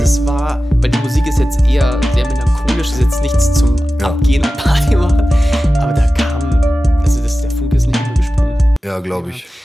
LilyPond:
<<
  \new Staff \with { instrumentName = "Synth keys" } { \time 4/4 \key bes \lydian \tempo 4 = 137 d'2 a''4 d'4 | d''4 a''4 d'4 d''4 | d'2 f''4 d'4 | d''4 f''4 d'4 d''4 |
d'2 a''4 d'4 | }
  \new Staff \with { instrumentName = "808-style bass" } { \clef bass \time 4/4 \key bes \lydian bes,,4. bes,4 bes,,8 bes,,8 a,,8 | bes,,8. bes,,8. bes,,4~ bes,,16 bes,,8 c,16 f,8 | d,4. d,8 r8 d8 f,8 d,8 | d,8. d8. d,4~ d,16 d,8. d,8 |
bes,,4. bes,4 bes,,8 bes,,8 a,,8 | }
  \new DrumStaff \with { instrumentName = "Drums" } \drummode { \time 4/4 <hh bd>16 hh16 hh16 hh16 hh8 bd16 hh16 <hc hh sn>16 hh16 <hh bd>16 hh16 <hh bd>8 <hh bd>8 | <hh bd>16 hh16 <hc hh sn>16 <hh bd>16 hh32 hh32 hh32 hh32 <hho bd>16 hh16 <hc hh sn>16 hh16 hh16 <hh bd>16 hh32 hh32 hh32 hh32 <hh bd>8 | <hh bd>16 hh16 hh16 hh16 hh8 bd16 hh16 <hc hh sn>16 hh16 <hh bd>16 hh16 <hh bd>8 <hh bd>8 | <hh bd>16 hh16 <hc hh sn>16 <hh bd>16 hh8 <hho bd>16 hh16 <hc hh sn>16 hh16 hh16 <hh bd>16 hh8 <hh bd>8 |
<hh bd>16 hh16 hh16 hh16 hh8 bd16 hh16 <hc hh sn>16 hh16 <hh bd>16 hh16 <hh bd>8 <hh bd>8 | }
>>